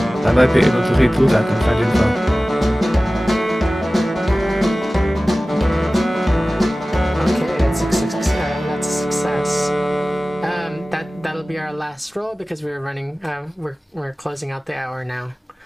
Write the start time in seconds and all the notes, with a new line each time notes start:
Already playing: G2 A#2 D3 F3 A#3 D4 G4
0.14 G2 D3 F3 A#3 D4 G4 D5 G5 A5, muted upright bass stroke, snare
0.21 snare
0.27 D2 D3 E3 F#3 A3 B3 F#4 D5 F#5 A5, kick, snare
0.38 snare
0.47 D3 A3 B3 F#4 D5 F#5 B5, snare
0.61 D3 F#3 A3 B3 F#4 D5 F#5 A5, snare, hi-hat pedal
0.81 D3 A3 B3 F#4 D5 F#5 A5, muted upright bass stroke, snare
0.94 A1 D3 E3 F#3 A3 B3 F#4 D5 F#5 A5, kick, snare
1.14 D3 A3 B3 F#4 D5 F#5 A5, snare
1.27 D3 F#3 A3 B3 F#4 D5 F#5 A5, snare, hi-hat pedal
1.48 D3 A3 B3 F#4 D5 F#5 A5, muted upright bass stroke, snare
1.54 snare
1.61 D2 D3 F#3 A3 B3 F#4 D5 F#5 A5, kick, snare
1.81 D3 A3 B3 F#4 D5 F#5 A5, snare
1.87 snare
1.94 D2 D3 F#3 A3 B3 F#4 F#5, snare, hi-hat pedal
2.14 D3 F#3 A3 B3 F#4 D5 F#5 A5, snare
2.21 snare
2.27 C2 D3 F#3 A3 B3 F#4 D5 F#5 B5, kick, snare
2.47 D3 A3 B3 F#4 D5 F#5 A5, muted upright bass stroke, snare
2.61 B1 D3 F#3 A3 B3 F#4 D5 F#5 A5, snare, hi-hat pedal
2.81 D3 E3 A3 B3 F#4 D5 F#5 A5, snare
2.94 A1 A2 E3 F#3 A3 C#4 E4 C#5 E5 A5, kick, snare
3.04 snare
3.14 A2 E3 A3 C#4 E4 C#5 E5 A5, snare
3.27 A2 F#3 A3 C#4 E4 C#5 E5 A5, snare, hi-hat pedal
3.48 A2 E3 A3 C#4 E4 C#5 E5 B5, muted upright bass stroke, snare
3.61 E2 A2 E3 F#3 A3 E4 C#5 E5 A5, kick, snare
3.81 A2 E3 A3 C#4 E4 C#5 E5 A5, snare
3.94 A2 E3 F#3 A3 C#4 E4 C#5 E5 A5, snare, hi-hat pedal
4.14 A2 E3 F#3 A3 C#4 E4 C#5 E5 A5, muted upright bass stroke, snare
4.21 snare
4.28 G1 G2 D3 E3 G3 B3 E4 D5 G5 B5, kick, snare
4.38 snare
4.48 G2 D3 E3 G3 B3 E4 D5 G5 B5, snare
4.61 G2 D3 E3 G3 A3 B3 E4 D5 G5 B5, snare, hi-hat pedal
4.81 G2 D3 E3 G3 B3 E4 D5 G5 B5, muted upright bass stroke, snare
4.88 snare
4.94 D2 G2 D3 E3 G3 B3 D5 G5 B5, kick, snare
5.15 G2 D3 E3 G3 B3 E4 D5 G5 B5, snare
5.27 G2 D3 E3 G3 B3 E4 D5 G5 A5, snare, hi-hat pedal
5.47 G2 D3 E3 G3 B3 E4 D5 G5 A5, muted upright bass stroke, snare
5.55 snare
5.61 D2 D3 E3 F#3 A3 B3 F#4 D5 F#5 A5, kick, snare
5.71 snare
5.80 D3 A3 B3 F#4 D5 F#5 A5, snare
5.88 A3
5.93 D3 F#3 A3 B3 F#4 D5 F#5 B5, snare, hi-hat pedal
6.13 D3 A3 B3 F#4 D5 F#5 B5, muted upright bass stroke, snare
6.21 snare
6.25 A1 D3 E3 F#3 A3 B3 F#4 D5 F#5 A5, kick, snare
6.46 D3 A3 B3 F#4 D5 F#5 A5, snare
6.60 D3 F#3 A3 B3 F#4 D5 F#5 A5, snare, hi-hat pedal
6.80 D3 A3 B3 F#4 D5 F#5 A5, muted upright bass stroke, snare
6.87 snare
6.93 D2 D3 F#3 A3 B3 F#4 D5 F#5 A5, kick, snare
7.03 snare
7.12 D3 E3 A3 B3 F#4 D5 F#5 A5, snare
7.20 snare
7.26 D3 F#3 A3 B3 F#4 D5 F#5 A5, snare, hi-hat pedal
7.46 D3 A3 B3 F#4 D5 F#5 A5, muted upright bass stroke, snare
7.59 A1 A2 C#3 E3 F#3 A3 C#4 E4 C#5 E5 A5, kick, snare
7.79 A2 E3 A3 C#4 E4 C#5 E5 B5, snare
7.92 A2 E3 F#3 A3 C#4 E4 C#5 E5 A5, snare, hi-hat pedal
8.13 A2 E3 A3 C#4 E4 C#5 E5 A5, muted upright bass stroke, snare
8.19 D3, snare
8.24 D2 D3 F#3 A3 D4 F#4 D5 F#5, kick, crash
8.28 B4 A5
8.34 B3
8.40 F#4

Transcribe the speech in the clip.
I might be able to read through that and find info. Okay, uh, that's a success. Um, that that'll be our last roll because we're running. Uh, we're we're closing out the hour now.